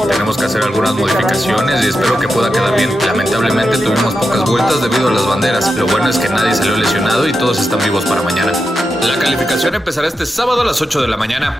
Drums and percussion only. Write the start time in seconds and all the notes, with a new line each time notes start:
0.03 closed hi-hat, shaker
0.14 clap, closed hi-hat, shaker
0.27 closed hi-hat, shaker
0.38 open hi-hat, shaker
0.51 closed hi-hat, shaker
0.62 closed hi-hat, shaker
0.74 clap, closed hi-hat, shaker
0.86 open hi-hat, shaker
0.98 closed hi-hat, shaker
1.09 clap, closed hi-hat, shaker
1.23 closed hi-hat, shaker
1.34 open hi-hat, shaker
1.47 closed hi-hat, shaker
1.58 closed hi-hat, shaker
1.71 closed hi-hat, shaker
1.82 open hi-hat, shaker
1.95 closed hi-hat, shaker
2.06 clap, closed hi-hat, shaker
2.19 closed hi-hat, shaker
2.30 open hi-hat, shaker
2.43 closed hi-hat, shaker
2.54 closed hi-hat, shaker
2.67 closed hi-hat, shaker
2.78 open hi-hat, shaker
2.91 closed hi-hat, shaker
3.02 clap, closed hi-hat, shaker
3.15 closed hi-hat, shaker
3.26 open hi-hat, shaker
3.39 closed hi-hat, shaker
3.50 closed hi-hat, shaker
3.63 closed hi-hat, shaker
3.74 open hi-hat, shaker
3.87 closed hi-hat, shaker
3.98 clap, closed hi-hat, shaker
4.11 closed hi-hat, shaker
4.22 open hi-hat, shaker
4.35 closed hi-hat, shaker
4.46 closed hi-hat, shaker
4.58 clap, closed hi-hat, shaker
4.70 open hi-hat, shaker
4.83 closed hi-hat, shaker
4.94 clap, closed hi-hat, shaker
5.07 closed hi-hat, shaker
5.18 open hi-hat, shaker
5.31 closed hi-hat, shaker
5.42 closed hi-hat, shaker
5.55 closed hi-hat, shaker
5.66 open hi-hat, shaker
5.79 closed hi-hat, shaker
5.90 clap, closed hi-hat, shaker
6.03 closed hi-hat, shaker
6.14 open hi-hat, shaker
6.27 closed hi-hat, shaker
6.38 closed hi-hat, shaker
6.51 closed hi-hat, shaker
6.62 open hi-hat, shaker
6.74 closed hi-hat, shaker
6.86 clap, closed hi-hat, shaker
6.98 closed hi-hat, shaker
7.10 open hi-hat, shaker
7.23 closed hi-hat, shaker
7.34 closed hi-hat, shaker
7.47 closed hi-hat, shaker
7.58 open hi-hat, shaker
7.71 closed hi-hat, shaker
7.81 clap, closed hi-hat, shaker
7.95 closed hi-hat, shaker
8.06 open hi-hat, shaker
8.19 closed hi-hat, shaker
8.30 closed hi-hat, shaker
8.42 clap, closed hi-hat, shaker
8.54 open hi-hat, shaker
8.67 closed hi-hat, shaker
8.78 clap, closed hi-hat, shaker
8.91 closed hi-hat, shaker
9.02 open hi-hat, shaker
9.15 closed hi-hat, shaker
9.26 closed hi-hat, shaker
9.38 closed hi-hat, shaker
9.50 open hi-hat, shaker
9.62 closed hi-hat, shaker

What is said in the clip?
Tenemos que hacer algunas modificaciones y espero que pueda quedar bien. Lamentablemente tuvimos pocas vueltas debido a las banderas. Lo bueno es que nadie salió lesionado y todos están vivos para mañana. La calificación empezará este sábado a las 8 de la mañana.